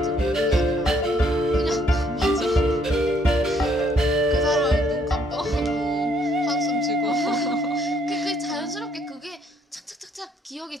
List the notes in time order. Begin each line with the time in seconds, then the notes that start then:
Already playing: D3 F4 A4 C5 D5 F5
0.18 A3 F4 G4 C5 D5 F5, bombo low
0.34 F4 A4 C5 D5 F5
0.51 D3 F4 A4 C5 D5 F5, bombo low
0.85 A3 F4 A4 C5 D5 F5, bombo rim, bombo low
1.02 F4 A4 C5 F5
1.19 D3 F4 A4 C5 D5 F5, bombo low
1.53 A3 F4 C5 D5 F5, bombo low
1.71 F4 C5 F5
1.88 D3 F4 A4 C5 D5 F5, bombo low
2.21 A3 D4 F4 G4 C5 D5 F5, bombo rim, bombo low
2.38 F4 A4 C5 F5
2.55 D3 A#4 D5 F5, bombo low
2.84 A4 C5
2.89 D4 G4 A#4 D5 F5, bombo low
3.07 D5 F5
3.25 F4 A#4 D5 F5, bombo low
3.44 G4 A#4
3.60 D4 A4 A#4 C5 D5 F5, bombo rim, bombo low
3.79 D5 F5
3.96 D3 A4 D5 F5, bombo low
4.33 F4 A4 D5 F5, bombo low
4.51 D5 F5
4.70 A4 D5 F5, bombo low
5.10 F4 A4 D5 F5, bombo rim, bombo low
5.31 D5 F5
5.44 D3 A4
5.48 A3
5.52 D4 F5, bombo low
5.57 F4 D5
5.62 A4
5.67 F5